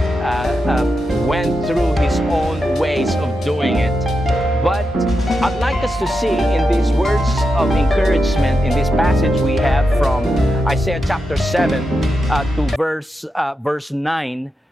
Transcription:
Already playing: F2
0.00 G4 A4 D#5
0.31 muted upright bass stroke, open hi-hat
0.44 A#1 F4 G#4 D5, open hi-hat
0.64 F3 G#3 C4 D4
0.77 D4 F4 A#4, closed hi-hat
0.97 muted upright bass stroke, open hi-hat
1.09 F1 F4 G#4 C5, open hi-hat
1.43 F3 G#3 C4 F4, closed hi-hat
1.63 D#5, muted upright bass stroke, open hi-hat
1.76 A#1 G#4 D5 F5, open hi-hat
1.96 C5 D5 G5, kick, ride
2.10 F3 G#3 C4 D4
2.30 kick, open hi-hat
2.43 F2, open hi-hat
2.62 F4 G#4 D5
2.76 closed hi-hat
2.96 G3 A3 C4 D#4, open hi-hat
3.08 F2 C5 D#5 G5, open hi-hat
3.42 closed hi-hat
3.60 G3 A3 C4 D#4 F5
3.72 C2 A4 C5 F5, open hi-hat
4.06 G5, closed hi-hat
4.26 A#4 F5, kick, ride
4.30 C5
4.40 D2
4.74 closed hi-hat
4.94 F#3 A#3 C4 F4, muted upright bass stroke
5.07 A#1, snare
5.18 snare
5.27 A#4 C5 F#5, snare
5.41 snare
5.61 kick, crash
5.72 G1 F5 C6
6.02 A5
6.06 D5 F5 A#5, closed hi-hat
6.27 A3 A#3 D4 F4, open hi-hat
6.39 A#1 G5, open hi-hat
6.43 A#4 D5
6.59 A#4 D5 G5
6.73 A3 A#3 D4 F4, closed hi-hat
6.92 open hi-hat
7.05 C2 E5 G5 C6, open hi-hat
7.16 snare
7.27 snare
7.37 E5 A#5, closed hi-hat
7.41 D5
7.59 G3 A#3 D4 E4, open hi-hat
7.70 G1 A#4 E5 G5, open hi-hat
7.91 G4 A#4 D5
8.05 G3 A#3 D4 E4, closed hi-hat
8.25 open hi-hat
8.36 F1 C5 D#5 G5, open hi-hat
8.70 A4 C5 F5, closed hi-hat
8.91 G3 A3 C4 D#4
9.04 C2 G4 A4 D#5, open hi-hat
9.24 D#4 A4 C5
9.37 closed hi-hat
9.57 A#4 D#5, kick, ride
9.70 G1
9.92 F4 A#4 D5
10.03 A#1, closed hi-hat
10.24 E3 G3 A#3 D4 F5, open hi-hat
10.36 C2 E5, open hi-hat
10.40 G4 A#4
10.69 closed hi-hat
10.81 G2
10.91 C3
11.03 F2, ride
11.36 G2, hi-hat pedal, ride
11.40 D#5
11.56 D#3 G3 A3 C4 C5, ride
11.69 D#2, ride
11.90 D#3 G3 A3 C4
12.02 C2, hi-hat pedal, ride
12.23 snare, ride
12.35 A#1, ride
12.68 G#1, hi-hat pedal, ride

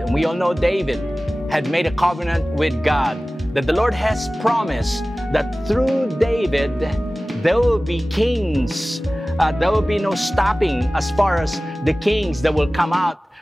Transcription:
Already playing: A#1 D3 G#3 A#3 F#4 F5
0.07 D3 G#3 A#3 F#4, kick, closed hi-hat
0.22 D#5, finger snap, snare, closed hi-hat
0.45 closed hi-hat
0.57 G#1, kick, closed hi-hat
0.80 G#1, closed hi-hat
0.93 G#1 D4 F#4 G#4 D5, closed hi-hat
1.17 snare, closed hi-hat
1.27 A#1 D3 G#3 A#3 F#4, kick, closed hi-hat
1.52 snare, closed hi-hat
1.64 D4 F#4 G#4, finger snap, snare, closed hi-hat
1.85 kick, closed hi-hat
1.99 C2, open hi-hat
2.22 C2, closed hi-hat
2.33 D#2 D#3 A#3 C#4 F#4 C#5, kick, closed hi-hat
2.58 closed hi-hat
2.70 D#5, closed hi-hat
2.90 D#3 A#3 C#4 F#4, kick, closed hi-hat
3.05 finger snap, snare, closed hi-hat
3.28 closed hi-hat
3.39 A#1, kick, closed hi-hat
3.62 A#1, closed hi-hat
3.71 F5
3.75 C#2 F#5, closed hi-hat
3.99 snare
4.10 A#1 D#3 A#3 C#4 F#4 A#4, kick, closed hi-hat
4.17 G#4
4.34 snare, closed hi-hat
4.46 C#4 F#4 A#4 E5, finger snap, snare, closed hi-hat
4.68 A#1, closed hi-hat
4.80 G#1 B2 F#3 G#3 A#3 B3 F#4 G#4 A#4 G#5, kick, closed hi-hat
5.04 closed hi-hat
5.17 G#1 F#5, closed hi-hat
5.40 closed hi-hat
5.53 E5, closed hi-hat
5.72 F#3 A#3 B3 F#4, kick, closed hi-hat
5.81 G#4
5.87 D#5, finger snap, snare, closed hi-hat
6.10 closed hi-hat
6.22 A#1, kick, closed hi-hat
6.45 A#1, closed hi-hat
6.57 B1 B3 F#4 A#4 D#5, closed hi-hat
6.82 snare
6.92 F#1 F#3 A#3 B3 G#4, kick, closed hi-hat
7.16 snare, closed hi-hat
7.28 B3 F#4 A#4, finger snap, snare, closed hi-hat
7.49 A#1, closed hi-hat
7.62 C#2 C#3 E3 G#3 B3 C#4 D#4 B4, kick, closed hi-hat
7.86 closed hi-hat
7.99 closed hi-hat
8.22 closed hi-hat
8.35 closed hi-hat
8.55 E3 C#4 D#4 B4, kick, closed hi-hat
8.70 finger snap, snare, closed hi-hat
8.93 closed hi-hat
9.04 E2 C#5, kick, closed hi-hat
9.27 E2, closed hi-hat
9.40 B1 E3 B3 D#4 E5, closed hi-hat
9.64 snare
9.74 D#2 D#3 C#4 D#4 C#5 D#5, kick, closed hi-hat
9.81 E3
9.98 snare, closed hi-hat
10.11 E3 B3 D#4 F#5, finger snap, snare, closed hi-hat
10.32 B1, kick, closed hi-hat
10.46 B1, closed hi-hat
10.68 F#5, closed hi-hat
10.80 C#2 E3 C#4 D#4 B4 G#5, kick, closed hi-hat
11.05 closed hi-hat
11.18 closed hi-hat
11.31 G5
11.37 E3 C#4 D#4 B4 G#5, kick, closed hi-hat
11.52 finger snap, snare, closed hi-hat
11.75 closed hi-hat
11.86 B1, kick, closed hi-hat
12.10 B1, closed hi-hat
12.23 B1 E3 B3 D#4, closed hi-hat
12.47 snare, closed hi-hat
12.56 C#2 E3 C#4 D#4 C#5, kick, closed hi-hat
12.80 snare, closed hi-hat
12.93 E3 B3 D#4, finger snap, snare, closed hi-hat

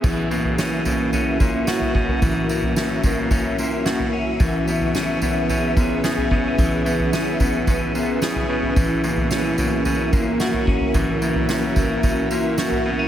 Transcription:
Already playing: C#4
0.03 B2 E3 C#4 E4 F#4 A#4 E5, kick, floor tom, crash, tambourine
0.30 B2 A#3, tambourine
0.45 floor tom
0.58 B2 C#4, snare, tambourine
0.85 B2 A#3, floor tom, tambourine
1.13 B2 C#4, floor tom, tambourine
1.40 A#2 A#3, kick, tambourine
1.67 B2 F#4, snare, tambourine
1.81 floor tom
1.95 B2 C#4, kick
2.08 floor tom
2.22 B2 E3, kick, floor tom, tambourine
2.49 B2 A#3, tambourine
2.63 floor tom
2.76 B2 C#4, snare, tambourine
3.03 B2 A#3, kick, floor tom, tambourine
3.31 B2 C#4, kick, floor tom, tambourine
3.58 A#2 A#3, tambourine
3.85 B2 F#4, snare, tambourine
3.99 floor tom
4.13 C#4
4.40 B2 E3 E4 G#4 B4, kick, floor tom, tambourine
4.67 B2 B3, tambourine
4.81 floor tom
4.95 B2 C#4, snare, tambourine
5.22 B2 B3, floor tom, tambourine
5.49 B2 C#4, floor tom, tambourine
5.77 A#2 B3, kick, tambourine
6.04 B2 G#4, snare, tambourine
6.17 floor tom
6.31 B2 C#4, kick
6.58 B2 E3, kick, floor tom, tambourine
6.85 B2 B3, tambourine
6.99 floor tom
7.12 B2 C#4, snare, tambourine
7.40 B2 B3, kick, floor tom, tambourine
7.67 B2 C#4, kick, floor tom, tambourine
7.94 A#2 B3, tambourine
8.21 B2 G#4, snare, tambourine
8.36 floor tom
8.49 B2 C#4
8.63 floor tom
8.76 B2 E3 F#4 A#4 E5, kick, floor tom, tambourine
9.04 B2 A#3, tambourine
9.17 floor tom
9.31 B2 C#4, snare, tambourine
9.58 B2 A#3, floor tom, tambourine
9.85 B2 C#4, floor tom, tambourine
10.13 A#2 A#3, kick, tambourine
10.40 B2 F#4, snare, tambourine
10.54 floor tom
10.67 C#4, kick
10.81 floor tom
10.94 B2 E3, kick, floor tom, tambourine
11.22 B2 A#3, tambourine
11.35 floor tom
11.49 B2 C#4, snare, tambourine
11.76 B2 A#3, kick, floor tom, tambourine
12.03 B2 C#4, kick, floor tom, tambourine
12.31 A#2 A#3, tambourine
12.58 B2 F#4, snare, tambourine
12.71 floor tom
12.85 B2 B3
12.99 C#4

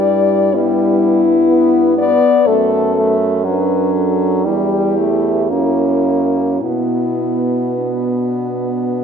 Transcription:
Already playing: G2 G3 E4 D5
0.54 G3 B3 E4
1.49 B3
1.98 B3 D5
2.47 F#2 A3 A4
2.96 A3
3.45 F#3 D4 B4
3.95 A4
4.44 E2 G3 E4 G4
4.98 A3
5.51 F#2 A#3 C#4 E4
6.61 B2 B3 E4
7.77 D4

